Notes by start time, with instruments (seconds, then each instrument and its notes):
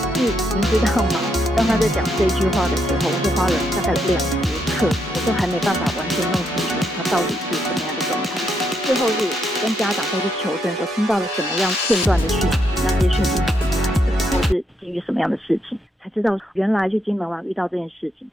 Already playing: supersaw synth C#3 F#3 A3 E4 F#4, analog polysynth A3 E4 F#4 E5, synth texture C#6, riser
0.03 detuned saw bass F#1, synth arpeggio sound F#4, closed hi-hat
0.15 synth arpeggio sound E4, snare, closed hi-hat
0.27 detuned saw bass F#1, closed hi-hat
0.39 synth arpeggio sound F#4, open hi-hat
0.51 synth arpeggio sound G#4, closed hi-hat
0.62 detuned saw bass C#2, analog polysynth C#3 B3 F4 G#4 C#5, supersaw synth C#3 F3 G#3 B3 F4, synth arpeggio sound F4, snare, closed hi-hat
0.75 closed hi-hat
0.86 synth arpeggio sound G#4, open hi-hat
0.98 detuned saw bass C#2, analog polysynth C#3 B3 F4 G#4 C#5, synth arpeggio sound F5, closed hi-hat
1.10 snare, closed hi-hat
1.34 detuned saw bass C#2, synth arpeggio sound F4, open hi-hat
1.46 synth arpeggio sound F4, closed hi-hat
1.58 synth arpeggio sound F4, snare, closed hi-hat
1.70 detuned saw bass G#1, synth arpeggio sound F5, closed hi-hat
1.82 analog polysynth C#3 B3 F4 G#4 F5, open hi-hat
1.94 detuned saw bass C#2, closed hi-hat
2.05 synth arpeggio sound F5, snare, closed hi-hat
2.17 detuned saw bass C#2, synth arpeggio sound F4, closed hi-hat
2.29 synth arpeggio sound F4, open hi-hat
2.41 closed hi-hat
2.53 detuned saw bass C#2, analog polysynth C#3 B3 F4 G#4 C#5, synth arpeggio sound F4, snare, closed hi-hat
2.65 closed hi-hat
2.77 synth arpeggio sound F4, open hi-hat
2.89 detuned saw bass C#2, analog polysynth C#3 B3 F4 G#4 C#5, synth arpeggio sound C#4, closed hi-hat
3.01 snare, closed hi-hat
3.13 synth arpeggio sound F4, closed hi-hat
3.24 detuned saw bass C#2, synth arpeggio sound C#5, open hi-hat
3.36 open hi-hat
3.48 synth arpeggio sound C#4, snare, closed hi-hat
3.60 detuned saw bass G#1, synth arpeggio sound F4, closed hi-hat
3.72 analog polysynth C#3 B3 F4 G#4 F5, synth arpeggio sound F4, open hi-hat
3.84 detuned saw bass C#2, synth arpeggio sound F4, closed hi-hat
3.96 analog polysynth C#3 B3 F4 G#4 C#5, synth arpeggio sound C#4, snare, closed hi-hat
4.08 detuned saw bass C#2, closed hi-hat
4.20 synth arpeggio sound F3, open hi-hat
4.32 synth arpeggio sound C#4, closed hi-hat
4.43 detuned saw bass D2, analog polysynth D3 B3 F#4 A4 D5, supersaw synth D3 F#3 A3 F#4, synth arpeggio sound F#4, kick, snare, closed hi-hat
4.55 closed hi-hat
4.67 synth arpeggio sound G#4, snare, open hi-hat
4.79 detuned saw bass D2, analog polysynth D3 B3 F#4 A4 D5, synth arpeggio sound F#5, closed hi-hat
4.91 kick, snare, closed hi-hat
5.15 detuned saw bass D2, synth arpeggio sound F#4, snare, open hi-hat
5.27 synth arpeggio sound F#4, closed hi-hat
5.39 analog polysynth D3 B3 F#4 A4 D5, synth arpeggio sound F#4, kick, snare, closed hi-hat
5.51 detuned saw bass A1, closed hi-hat
5.62 synth arpeggio sound G#4, snare, open hi-hat
5.75 detuned saw bass D2, analog polysynth D3 B3 F#4 A4 D5, synth arpeggio sound F#5, closed hi-hat
5.86 kick, snare, closed hi-hat
5.98 detuned saw bass D2, closed hi-hat
6.10 synth arpeggio sound F#4, snare, open hi-hat
6.22 synth arpeggio sound F#4, closed hi-hat
6.34 detuned saw bass D2, analog polysynth D3 B3 F#4 A4 D5, synth arpeggio sound F#4, kick, snare, closed hi-hat
6.46 closed hi-hat
6.58 synth arpeggio sound G#4, snare, open hi-hat
6.70 detuned saw bass D2, analog polysynth D3 B3 F#4 A4 D5, synth arpeggio sound F#5, closed hi-hat
6.82 kick, snare, closed hi-hat
7.05 detuned saw bass D2, synth arpeggio sound F#4, snare, open hi-hat
7.17 synth arpeggio sound F#4, open hi-hat
7.29 analog polysynth D3 B3 F#4 A4 D5, synth arpeggio sound F#4, kick, snare, closed hi-hat
7.41 detuned saw bass A1, closed hi-hat
7.53 synth arpeggio sound G#4, snare, open hi-hat
7.65 detuned saw bass D2, analog polysynth D3 B3 F#4 A4 D5, synth arpeggio sound F#5, closed hi-hat
7.77 kick, snare, closed hi-hat
7.89 detuned saw bass D2, closed hi-hat
8.01 synth arpeggio sound F#4, snare, open hi-hat
8.13 synth arpeggio sound F#4, closed hi-hat
8.24 detuned saw bass E1, analog polysynth D3 B3 F#4 G#4 D5, supersaw synth E3 G#3 B3 F#4, synth arpeggio sound F#4, kick, snare, closed hi-hat
8.37 snare, closed hi-hat
8.48 synth arpeggio sound G#4, snare, open hi-hat
8.60 detuned saw bass E1, analog polysynth D3 B3 F#4 G#4 D5, synth arpeggio sound F#5, snare, closed hi-hat
8.72 analog polysynth D3 B3 F#4 G#4 D5, synth arpeggio sound F#4, kick, snare, closed hi-hat
8.84 snare
8.96 detuned saw bass E1, synth arpeggio sound G#4, snare, open hi-hat
9.08 analog polysynth D3 B3 F#4 G#4 D5, synth arpeggio sound F#5, snare, closed hi-hat
9.20 analog polysynth D3 B3 F#4 G#4 D5, synth arpeggio sound F#4, kick, snare, closed hi-hat
9.32 detuned saw bass B1, snare, closed hi-hat
9.43 synth arpeggio sound G#4, snare, open hi-hat
9.55 detuned saw bass E1, analog polysynth D3 B3 F#4 G#4 D5, synth arpeggio sound F#5, snare, closed hi-hat
9.67 analog polysynth D3 B3 F#4 G#4 D5, synth arpeggio sound F#4, kick, snare, closed hi-hat
9.79 detuned saw bass E1, snare, closed hi-hat
9.91 synth arpeggio sound G#4, snare, open hi-hat
10.03 analog polysynth D3 B3 F#4 G#4 D5, synth arpeggio sound F#5, snare, closed hi-hat
10.15 analog polysynth D3 B3 F#4 G#4 D5
10.39 analog polysynth D3 B3 F#4 G#4 D5
10.62 analog polysynth D3 B3 F#4 G#4 D5
10.86 analog polysynth D3 B3 F#4 G#4 D5
11.10 analog polysynth D3 B3 F#4 G#4 D5, reverse cymbal
11.34 analog polysynth D3 B3 F#4 G#4 D5
11.58 analog polysynth D3 B3 F#4 G#4 D5, snare
11.70 snare
11.82 analog polysynth D3 B3 F#4 G#4 D5
11.94 snare
12.04 detuned saw bass F#1, supersaw synth E3 F#3 A3 C#4 F#4, analog polysynth F#3 C#4 F#4 A4 E5, synth arpeggio sound F#4, kick, closed hi-hat, impact, shaker
12.18 closed hi-hat
12.29 synth arpeggio sound G#4, open hi-hat, shaker
12.41 detuned saw bass F#1, analog polysynth F#3 C#4 F#4 A4 E5, synth arpeggio sound F#5, closed hi-hat
12.52 kick, snare, clap, closed hi-hat, shaker
12.77 detuned saw bass F#1, synth arpeggio sound F#4, open hi-hat, shaker
12.89 synth arpeggio sound F#4, closed hi-hat
13.01 synth arpeggio sound F#4, kick, closed hi-hat, shaker
13.13 detuned saw bass C#2, synth arpeggio sound F#5, snare
13.24 analog polysynth F#3 C#4 F#4 A4 F#5, open hi-hat, shaker
13.37 detuned saw bass F#1, closed hi-hat
13.48 analog polysynth F#3 C#4 F#4 A4 E5, synth arpeggio sound F#5, kick, snare, clap, closed hi-hat, shaker
13.60 detuned saw bass F#1, synth arpeggio sound E4, closed hi-hat
13.72 synth arpeggio sound E4, open hi-hat, shaker
13.84 closed hi-hat
13.95 detuned saw bass F#1, analog polysynth F#3 C#4 F#4 A4 E5, supersaw synth B3, synth arpeggio sound F#4, kick, closed hi-hat, shaker
14.20 synth arpeggio sound F#4, open hi-hat, shaker
14.32 detuned saw bass F#1, analog polysynth F#3 C#4 F#4 A4 E5, synth arpeggio sound C#4, snare, closed hi-hat
14.43 kick, snare, clap, closed hi-hat, shaker